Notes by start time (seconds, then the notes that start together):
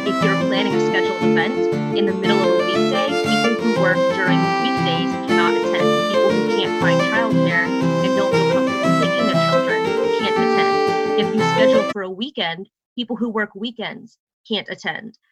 0.03 G3 C4 E4 C5 E5
0.20 C3 E3 G3 C4 E4 C5 D5
0.38 G3 C4 E4 C5
0.54 G3 C4 E4 A#4 C5
0.70 D3 A3 D4 F4 A4
0.88 D4 F4 A4
1.04 A3 D4 F4 A4
1.21 D3 A3 D4 F4 A4
1.39 A3 D4 F4 A4
1.54 D4 F4 A4
1.72 D3 A3 D4 F4 A4
1.90 D4 F4 A4
2.07 A3 D4 F4 A4
2.23 D3 A3 D4 F4 A4
2.42 D4 F4 A4 C5
2.58 A3 D4 F4 A4 D5
2.73 D3 A3 D4 F4 A4 E5
2.91 A3 D4 F4 A4 D5
3.08 D4 F4 A4 F5
3.24 D3 A3 D4 F4 A4 F5
3.42 D4 F4 A4 D5
3.58 A3 D4 F4 A4 A#4
3.75 C3 E3 G3 C4 E4 C5
3.93 G3 C4 E4 C5
4.09 G3 C4 E4 A4 C5
4.26 C3 E3 G3 C4 E4 G4 C5
4.43 G3 C4 E4 C5
4.59 G3 C4 E4 C5
4.77 C3 E3 G3 C4 E4 C5
4.95 G3 C4 E4 C5
5.10 G3 C4 E4 C5
5.27 D3 A3 D4 F4 A4
5.45 D4 F4 A4 A#4
5.62 A3 D4 F4 A4 C5
5.78 D3 A3 D4 F4 A4 D5
5.97 A3 D4 F4 A4
6.13 D4 F4 A4 C5
6.29 D3 A3 D4 F4 A4 A#4
6.48 D4 F4 A4 A#4
6.64 A3 D4 F4 A4
6.80 C3 E3 G3 C4 E4 C5
6.99 G3 C4 E4 C5 D5
7.14 G3 C4 E4 C5
7.30 C3 E3 G3 C4 E4 C5
7.47 G3 C4 E4 A4 C5
7.65 G3 C4 E4 A#4 C5
7.81 C3 E3 G3 C4 E4 C5
7.99 G3 C4 E4 C5
8.16 G3 C4 E4 C5
8.31 C3 E3 G3 C4 E4 A#4 C5
8.50 C4 E4 C5
8.54 G3
8.67 G3 C4 E4 D5
8.71 C5
8.82 C3 E3 G3 C4 E4 C5 E5
9.02 G3 C4 E4 C5 D5
9.18 G3 C4 E4 C5 E5
9.33 C3 E3 G3 C4 E4 C5 E5
9.51 G3 C4 E4 C5
9.67 G3 C4 E4 A4 C5
9.84 A#3 D4 G4 A4 A#4
9.98 C5
10.03 D4 G4 A4 A#4
10.19 A#3 D4 G4 A4
10.35 A#3 D4 G4 A4
10.55 A#3 D4 G4 A4
10.71 D4 G4 A4
10.87 A#3 D4 G4 A4
11.06 D4 G4 A4
11.22 A#3 D4 G4 A4
11.38 C3 E3 G3 C4 E4 A4 C5
11.56 G3 C4 E4 C5
11.73 G3 C4 E4 C5 D5
11.89 C5 E5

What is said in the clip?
If you're planning a scheduled event in the middle of a weekday, people who work during weekdays cannot attend. People who can't find childcare and don't feel comfortable taking their children can't attend. If you schedule for a weekend, people who work weekends can't attend.